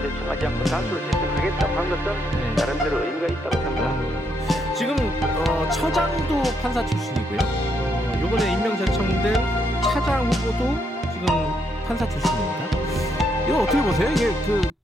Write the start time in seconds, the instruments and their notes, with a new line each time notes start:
Already playing: sub bass D1, string section D3 D4 F4 C5, upright piano F3 A3 C4 A4 F5
0.40 sub bass D1, floor tom
0.66 snare
1.12 sub bass D1, upright piano C5 A5, kick, floor tom
1.37 floor tom
1.59 upright piano C5 G5, kick, floor tom
2.33 floor tom
2.56 upright piano F4 D5, snare
2.80 upright piano A4 F5
3.29 floor tom
3.51 sub bass D#1, string section D#3 D#4 G4 C5, upright piano F3 G3 C4 A#4 G5, floor tom
3.76 upright piano A#4 G5
4.26 sub bass D#1
4.48 upright piano C5 A5, snare
4.98 sub bass D1, kick, floor tom
5.22 upright piano A#4 G5, floor tom
5.46 sub bass D#1, upright piano D#5 A#5, kick, floor tom
5.69 upright piano A4 F5
5.93 upright piano D5 A#5
6.19 floor tom
6.44 snare
6.92 mid tom
7.16 floor tom
7.38 sub bass A#1, upright piano D3 G3 C4 A#4 G5, string section A#3 F4 F5, kick, floor tom, crash
8.13 sub bass A#1, floor tom
8.37 upright piano A#4 G5, snare
8.87 sub bass A1, upright piano D3 G3 C4, kick, floor tom
9.11 floor tom
9.34 sub bass A#1, upright piano A#4 F5, kick, floor tom
9.83 upright piano D#5 C6
10.07 floor tom
10.32 snare
11.03 floor tom
11.27 sub bass D#1, string section D#3 D#4 G4 C5, upright piano D#5 A#5, floor tom
12.00 sub bass D#1, floor tom
12.23 upright piano D#5 A#5, snare
12.72 sub bass D1, upright piano F3 G3 C4, kick, floor tom
12.96 floor tom
13.19 sub bass D#1, upright piano C5 A5, kick, floor tom
13.68 upright piano A#4 G5
13.91 floor tom
14.16 snare
14.63 kick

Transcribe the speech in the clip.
제청하지 않고 음. 단수로 제청하겠다고 한 것은 네. 나름대로 의미가 있다고 평가합니다. 음, 지금 어, 처장도 판사 출신이고요. 어, 이번에 임명 제청된 차장 후보도 지금 판사 출신입니다. 이거 어떻게 보세요? 이게 그